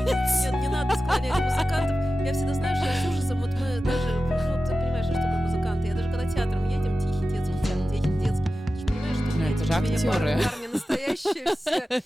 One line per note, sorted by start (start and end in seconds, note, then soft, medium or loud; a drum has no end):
0.00 1.31 B1 medium
0.00 1.35 B2 medium
0.00 0.51 F#4 soft
0.00 0.12 D#5 medium
0.10 0.92 D#4 soft
0.10 0.49 F#5 medium
0.52 1.35 F#4 medium
0.52 1.38 G#5 medium
0.93 1.43 D#4 soft
1.34 3.82 F#1 medium
1.34 3.86 F#2 medium
1.34 2.19 F#4 medium
1.38 1.80 F#5 medium
1.77 2.60 C#4 soft
1.77 2.64 E5 medium
2.19 3.03 F#4 soft
2.61 3.43 C#4 medium
2.61 3.52 F#5 medium
3.03 3.85 F#4 soft
3.44 3.94 C#4 soft
3.85 6.32 E1 medium
3.85 6.37 E3 medium
3.85 4.69 F#4 medium
3.85 4.30 B4 medium
4.28 5.10 E4 soft
4.28 4.72 D#5 medium
4.70 5.53 F#4 medium
4.70 5.14 E5 medium
5.11 5.94 E4 soft
5.11 8.02 F#5 medium
5.54 6.37 F#4 soft
5.95 6.45 E4 soft
6.37 7.58 F#1 medium
6.37 7.62 F#2 medium
6.37 7.21 F#4 medium
6.79 7.71 D#4 soft
7.22 7.72 F#4 medium
7.62 8.42 F#1 medium
7.62 8.87 F#2 medium
7.62 snare soft
8.04 8.97 F#4 soft
8.04 high tom medium
8.25 mid tom medium
8.45 8.96 C#4 soft
8.45 mid tom medium
8.67 floor tom medium
8.87 10.48 G#1 medium
8.87 10.13 G#2 medium
8.87 10.48 D#3 medium
8.87 10.48 G#3 soft
8.87 10.48 B3 medium
8.87 kick medium
8.87 crash medium
9.08 10.34 B3 soft
9.29 9.92 G#4 soft
9.29 closed hi-hat soft
9.49 10.48 G#3 medium
9.71 10.48 D#4 soft
9.71 closed hi-hat medium
9.92 10.48 G#4 medium
10.07 10.14 C#5 medium
10.12 10.48 G#2 medium
10.12 10.48 B4 medium
10.12 cross-stick medium
10.12 closed hi-hat medium
10.35 10.48 B3 soft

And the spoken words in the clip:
Нет, не надо склонять музыкантов. Я всегда, знаешь, я с ужасом, вот мы даже, ну, ты понимаешь, что такое музыканты. Я даже когда театром едем, тихий детский театр, тихий детский. Ты же понимаешь, что у Ну, меня, тем не менее, парни настоящие все,